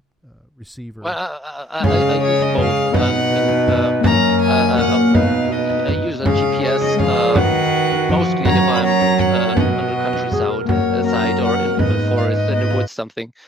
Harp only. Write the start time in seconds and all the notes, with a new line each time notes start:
1.79 G#3 C#4 C#5
1.83 C#3
2.54 G#3 C#4 C#5
2.91 B2 B3 F#4 D#5
4.00 A#3 F#4 C#5
4.04 F#2
4.73 A#2 A#3 F#4 C#5
5.10 B3 F#4 D#5
5.14 B2
5.48 B3 F#4 D#5
6.22 C#3 G#3 F4 C#5
6.95 F3 G#3 F4 C#5
7.34 D#3 D#4 B4
8.10 F3
8.44 F#3 C#4 A#4
8.80 C#4 A#4
9.17 C#4 A#4
9.54 B2 B3 B4
10.65 A#3 C#4 A#4
10.69 F#2
11.03 A#3 C#4 A#4
11.38 A#3 C#4 A#4
11.76 G#3 B3 B4
11.80 G#2
12.49 G#3 B3 B4